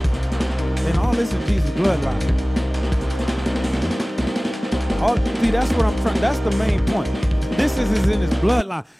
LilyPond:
<<
  \new Staff \with { instrumentName = "Ambient pad" } { \time 4/4 \key c \minor \tempo 4 = 167 << { ees''1~ | ees''1 | g''1~ | g''1 |
ees''1~ | ees''1 | } \\ { <g' bes' c''>1~ | <g' bes' c''>1~ | <g' bes' c''>1~ | <g' bes' c''>1~ |
<g' bes' c''>1~ | <g' bes' c''>1 | } >> }
  \new Staff \with { instrumentName = "Tine electric piano" } { \time 4/4 \key c \minor r4. <g c' ees' bes'>2~ <g c' ees' bes'>8~ | <g c' ees' bes'>4. <g c' ees' bes'>2~ <g c' ees' bes'>8~ | <g c' ees' bes'>4. <g c' ees' bes'>2~ <g c' ees' bes'>8~ | <g c' ees' bes'>4. <g c' ees' bes'>2 <g c' ees' bes'>8~ |
<g c' ees' bes'>4. <g c' ees' bes'>2~ <g c' ees' bes'>8~ | <g c' ees' bes'>4. <g c' ees' bes'>2~ <g c' ees' bes'>8 | }
  \new Staff \with { instrumentName = "Detuned saw bass" } { \clef bass \time 4/4 \key c \minor c,2~ c,8 f,16 r8. c,16 r16 | r4 c,8 g,,8 c,2 | c,2~ c,8 f,16 r8. c,16 r16 | r4 c,8 g,,8 r4 g,,8 bes,,16 ees,16 |
c,2~ c,8 f,16 r8. c,16 r16 | r4 c,8 g,,8 c,2 | }
  \new DrumStaff \with { instrumentName = "Drums" } \drummode { \time 4/4 <bd cymr tamb>16 <hh sn>16 <cymr tamb>16 <hh sn>16 <cymr sn tamb>16 sn16 <cymr tamb>8 <hho cymr>8 <bd cymr tamb>16 bd16 <cymr sn tamb>16 cymr16 <cymr tamb>16 sn16 | <bd cymr tamb>16 bd16 <cymr tamb>16 sn16 <cymr sn tamb>16 <hh sn>16 <cymr tamb>16 cymr16 <cymr tamb>16 bd16 <cymr tamb>8 <cymr sn tamb>8 <cymr sn tamb>16 sn16 | <bd cymr tamb>16 <hh sn>16 <cymr tamb>16 <hh sn>16 <cymr sn tamb>16 sn16 <cymr sn tamb>16 <cymr sn>16 <hho cymr sn>16 <cymr sn>16 <cymr sn tamb>16 <cymr sn tamb>16 <cymr sn tamb>16 cymr16 <cymr sn tamb>16 <cymr sn>16 | <cymr sn tamb>16 <cymr sn>16 <cymr sn tamb>16 sn16 <cymr sn tamb>16 <sn tamb>16 <cymr sn>16 <cymr tamb>16 <cymr tamb>16 bd16 <cymr sn tamb>16 <cymr sn>16 <cymr sn tamb>16 cymr16 <cymr sn tamb>16 <cymr sn>16 |
<bd cymr tamb>16 <hh sn>16 <cymr tamb>16 <hh sn>16 <cymr sn tamb>16 sn16 <cymr tamb>8 <hho cymr>8 <bd cymr tamb>16 bd16 <cymr sn tamb>16 cymr16 <cymr tamb>16 sn16 | <bd cymr tamb>16 bd16 <cymr tamb>16 sn16 <cymr sn tamb>16 <hh sn>16 <cymr tamb>16 cymr16 <cymr tamb>16 bd16 <cymr tamb>8 <cymr sn tamb>8 <cymr sn tamb>8 | }
>>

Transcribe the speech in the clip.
and all this in Jesus' bloodline. All see, that's what I'm trying. That's the main point. This is, is in his bloodline.